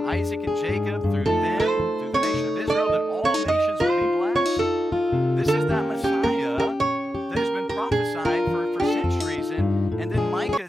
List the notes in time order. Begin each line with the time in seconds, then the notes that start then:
Already playing: G#3 D4 G#4
0.12 F2
0.47 G#4
0.69 G#2
1.04 G2
1.25 F2 F3 A3 D#4 A4
1.60 A4 C5
1.80 F3
2.14 C4 C#5
2.23 D#4
2.34 C3
2.68 A4 D#5
2.89 F3
3.24 C4 C#5
3.34 D#4
3.46 F2 D#5
3.80 F4 C5
4.01 A3
4.35 C4 C#5
4.46 D#4
4.57 F2 A4
4.92 F4
5.12 C3
5.46 D3 A#4
5.69 D#3 A#3 C#4 G4
6.04 C#4 G4
6.23 A#3 A#4
6.58 G4 A#4
6.80 A#2 C#5
7.15 G4
7.35 A#3 A#4
7.69 G4 A#4
7.91 A#2 D4 G#4
8.25 F4 A#4
8.47 F3
8.80 D4 A4
9.04 F2 C4
9.20 D#4
9.38 D#4
9.58 G2
9.92 A2
10.14 A#2 F3 G#3 D4 G#4
10.49 G#4 C#5